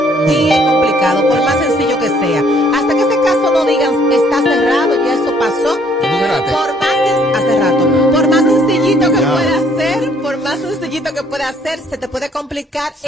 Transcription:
Already playing: ambient pad D#3 D#4 F#4 A#4 A#5, clean electric guitar C5, soft synth lead D5, synth texture D6
0.50 ambient pad D4, soft synth lead C5, clean electric guitar G5
0.64 ambient pad G5
1.69 soft synth lead A#4
2.09 soft synth lead G#4
2.88 soft synth lead C5
3.66 soft synth lead A#4
4.46 clean electric guitar F4
4.85 soft synth lead G#4
5.25 soft synth lead A#4
6.03 clean electric guitar G4
6.82 ambient pad C3, clean electric guitar G4, soft synth lead C5
6.94 ambient pad C4
7.07 ambient pad D4
7.18 ambient pad D#4
7.30 ambient pad G4

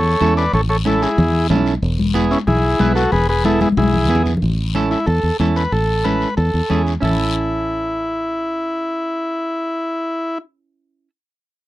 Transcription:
Already playing: fingered electric bass E2, transistor combo organ A4 C#5
0.21 fingered electric bass E2, clean electric guitar C#4 E4 A4, high conga, short guiro
0.37 transistor combo organ B4 D5, short guiro
0.53 fingered electric bass A1, transistor combo organ A4 C#5, low conga, long guiro
0.69 transistor combo organ A4 C#5
0.85 clean electric guitar C#4 E4 A4, transistor combo organ E4 A4, high conga, short guiro
1.02 transistor combo organ E4 G#4, short guiro
1.18 fingered electric bass E2, low conga, long guiro
1.50 fingered electric bass B1, clean electric guitar C#4 E4 A4, high conga, low conga, short guiro
1.66 short guiro
1.82 fingered electric bass E1, long guiro
1.99 high conga
2.14 clean electric guitar B3 E4 G#4, high conga, short guiro
2.31 transistor combo organ C#4 E4, short guiro
2.47 fingered electric bass B1, transistor combo organ E4 G#4, low conga, long guiro
2.79 fingered electric bass B1, clean electric guitar B3 E4 B4, high conga, short guiro
2.95 transistor combo organ F#4 A4, short guiro
3.12 fingered electric bass E1, transistor combo organ G#4 B4, low conga, long guiro
3.29 transistor combo organ G#4 B4
3.45 clean electric guitar B3 E4 G#4, transistor combo organ E4 A4, high conga, short guiro
3.61 transistor combo organ E4 G#4, high conga, short guiro
3.72 high conga
3.77 fingered electric bass B1, transistor combo organ E4 G#4, long guiro
3.83 high conga
3.94 low conga
4.05 low conga
4.09 fingered electric bass E2, clean electric guitar B3 E4 G#4, short guiro
4.15 low conga
4.26 low conga, short guiro
4.37 low conga
4.42 fingered electric bass A1, high conga, long guiro
4.75 clean electric guitar C#4 E4 A4, high conga, short guiro
4.91 transistor combo organ E4, short guiro
5.07 fingered electric bass E2, transistor combo organ A4, high conga, long guiro
5.23 fingered electric bass E2
5.40 fingered electric bass E2, clean electric guitar C#4 E4 A4, high conga, short guiro
5.56 transistor combo organ B4, short guiro
5.72 fingered electric bass A1, transistor combo organ A4, high conga, long guiro
6.04 clean electric guitar C#4 E4 A4, transistor combo organ B4, high conga, short guiro
6.21 short guiro
6.37 fingered electric bass E2, transistor combo organ A4, high conga, long guiro
6.54 fingered electric bass E2
6.70 fingered electric bass E2, clean electric guitar C#4 E4 G#4, high conga, short guiro
6.87 short guiro
7.01 fingered electric bass A1, clean electric guitar C#4 E4 A4, transistor combo organ E4, low conga, long guiro

